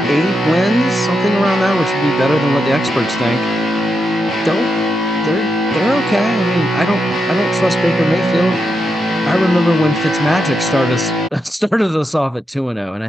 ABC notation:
X:1
M:4/4
L:1/8
Q:1/4=85
K:Bphr
V:1 name="Distorted electric guitar" clef=bass
[B,,F,B,]4 [B,,F,B,]4 | [A,,E,A,]4 [A,,E,A,]4 | [B,,F,B,]4 [B,,F,B,]4 | [A,,E,A,]4 [A,,E,A,]4 |]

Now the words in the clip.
eight wins, something around that, which would be better than what the experts think. They'll, they're, they're okay. I mean, I don't, I don't trust Baker Mayfield. I remember when Fitzmagic started us, started us off at 2 and 0, and I